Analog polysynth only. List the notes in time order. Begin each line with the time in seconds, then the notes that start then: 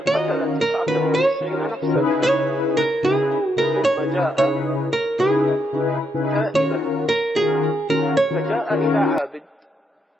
0.05 D#3 C#4 F4 F#4 A#4
0.86 D#3 C#4 F4 F#4 A#4
1.40 D#3 C#4 F4 F#4 A#4
1.82 D#3 C#4 F4 F#4 A#4
1.94 C#3 D#4 E4 G#4 B4
3.03 C#3 D#4 E4 G#4 B4
3.56 C#3 D#4 E4 G#4 B4
3.98 C#3 D#4 E4 G#4 B4
4.38 C#3 D#4 E4 G#4 B4
5.19 C#3 D#4 E4 G#4 B4
5.73 C#3 D#4 E4 G#4 B4
6.14 C#3 D#4 E4 G#4 B4
6.54 D#3 C#4 F4 F#4 A#4
7.35 D#3 C#4 F4 F#4 A#4
7.89 D#3 C#4 F4 F#4 A#4
8.30 D#3 C#4 F4 F#4 A#4
8.70 D#3 C#4 F4 F#4 A#4